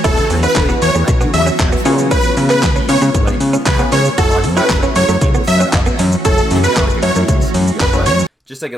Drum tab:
HH |x-o-x-o-x-o-x-o-|x-o-x-o-x-o-x-o-|x-o-x-o-x-o-x-o-|x-o-x-o-x-o-x-o-|
SH |xxxxxxxxxxxxxxxx|xxxxxxxxxxxxxxxx|xxxxxxxxxxxxxxxx|xxxxxxxxxxxxxxxx|
CP |----x-------x---|---xx-------x---|----x-------x---|----x-------x---|
SD |----o-------o---|----o-------o---|----o-------o---|----o-------o---|
BD |o---o---o---o---|o---o---o---o---|o---o---o---o---|o---o---o---o---|